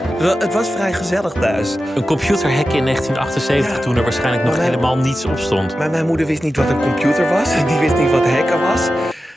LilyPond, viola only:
\new Staff \with { instrumentName = "Viola" } { \time 3/4 \key g \mixolydian \tempo 4 = 138 f'2~ f'8 r8 | b8 c'8 d'8 e'8 f'4 | g'8 e'8 c'2 | d'4. c'8 a4 |
b2 r4 | b8 c'8 d'4 e'8 g'8 | f'4 c'2 | }